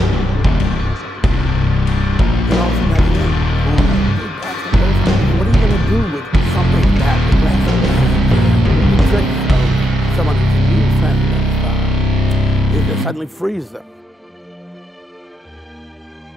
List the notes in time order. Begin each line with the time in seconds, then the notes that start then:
Already playing: C1 C2 G2
0.13 C1 C2 G2
0.44 D#1 D#2 A#2, kick
0.60 C1 C2 G2, crash
1.24 C1 C2 G2 C3, kick, crash
1.87 crash
2.19 A#1 A#2 F3 A#3, kick
2.51 snare, crash
2.83 C1 C2 G2
2.99 D#1 D#2 A#2 D#3, kick
3.15 crash
3.78 C1 C2 G2, kick, crash
3.95 C1 C2 G2
4.10 muted fingered electric bass stroke, muted distorted electric guitar stroke
4.42 crash
4.74 F#1 F#2 C#3 F#3, kick
5.06 C1 C2 G2, snare, crash
5.21 C1 C2 G2
5.54 D#1 D#2 A#2, kick
5.69 C1 C2 G2, crash
6.34 F1 F2 C3 F3, kick, crash
6.83 C1 C2 G2, kick
6.99 D#1 D#2 A#2 D#3, crash
7.32 C1 C2 G2 C3, kick
7.65 A#1 A#2 F3, snare
7.82 C1 C2 G2 C3, snare
7.98 high tom
8.15 high tom
8.31 A#1 A#2 F3 A#3, mid tom
8.48 mid tom
8.65 D#1 D#2 A#2, floor tom
8.82 C1 C2 G2, floor tom
8.98 C1 C2 G2, kick, snare
9.03 C3
9.49 C1 C2 G2 C3, kick, crash